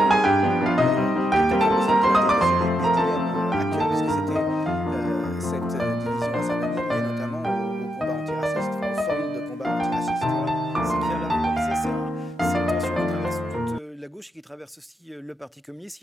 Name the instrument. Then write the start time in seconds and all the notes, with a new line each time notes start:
grand piano
Already playing: A#4 A#5
0.06 G3 C4 D#4
0.11 G#4 G#5
0.24 G2 G4 G5
0.43 F3 B3 D4
0.61 F3 B3 D4
0.66 F4 F5
0.78 C3 D#4 D#5
0.97 G3 C4
1.16 G3 C4
1.32 D#2 G4 G5
1.51 G3 A#3 C4
1.61 A4 A5
1.70 G3 A#3 C4
1.88 G3 A#3 C4 A#4 A#5
2.03 C5 C6
2.07 G3 A#3 C4
2.15 D#5 D#6
2.23 G3 A#3 C4
2.29 D5 D6
2.41 F2 C5 C6
2.61 F3 A3 C4
2.79 F3 A3 C4
2.84 A#4 A#5
2.97 F3 A3 C4 A4 A5
3.15 F3 A3 C4
3.34 F3 A3 C4
3.52 G2 G4 G5
3.71 D#3 A#3 D#4
3.80 A4 A5
3.91 D#3 A#3 D#4
4.08 G2 A#4 A#5
4.28 D#3 C4 D#4
4.36 D#4 D#5
4.47 D#3 C4 D#4
4.66 F2 F4 F5
4.85 F3 A#3 D4
5.04 F3 A#3 D4
5.23 F2
5.43 F3 A3 C4
5.61 F3 A3 C4
5.80 A#2 D5
6.06 A#4
6.22 D5
6.34 F3 A#3 D4 C5
6.49 D5
6.63 D#5
6.77 C5
6.90 A#2 D5
7.45 G3 A#3 G4 G5
8.01 D#3 D#5
8.28 A#4
8.43 D5
8.56 G3 A#3 G4 C5
8.82 D5
8.98 D#5
9.10 D3 D5
9.65 F3 A#3 D4 F5
9.80 G5
9.92 A5
10.08 G5
10.21 C3 D#3 C4 D#4 A5
10.47 A5
10.75 D2 F3 A#3 D4 D6
10.90 C6
11.03 A#5
11.30 D#2 A5
11.44 G5
11.57 F5
11.71 G5
11.84 D#3 A#3 C4
12.39 F2 D3 A#3 F4 F5
12.55 D5
12.68 D#5
12.83 C5
12.96 F2 D#3 A3 F4 D5
13.25 C5
13.54 A#2 A#4